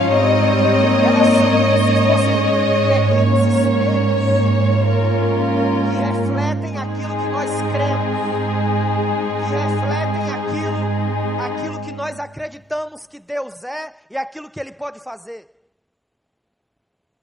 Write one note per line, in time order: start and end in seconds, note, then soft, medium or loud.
0.00 0.12 C#4 soft
0.00 0.12 F4 soft
0.00 4.84 C#5 soft
0.00 0.13 F5 medium
0.11 6.40 G#2 soft
0.11 0.79 G3 soft
0.11 1.54 C4 soft
0.11 1.53 D#4 soft
0.11 3.06 D#5 medium
0.81 1.53 A#3 soft
1.54 2.29 A#3 soft
1.54 3.09 C#4 soft
2.30 3.09 G#3 soft
3.09 4.82 A#3 soft
3.09 4.81 C#4 soft
3.09 5.82 C#5 soft
4.83 6.40 A#3 soft
4.83 6.40 C#4 soft
4.83 6.44 F4 soft
4.83 6.44 A#4 soft
6.74 11.61 G#2 soft
6.74 11.61 G#3 soft
6.74 11.60 C4 soft
6.74 11.60 D#4 soft
6.74 11.59 G#4 soft
6.74 11.61 G#4 soft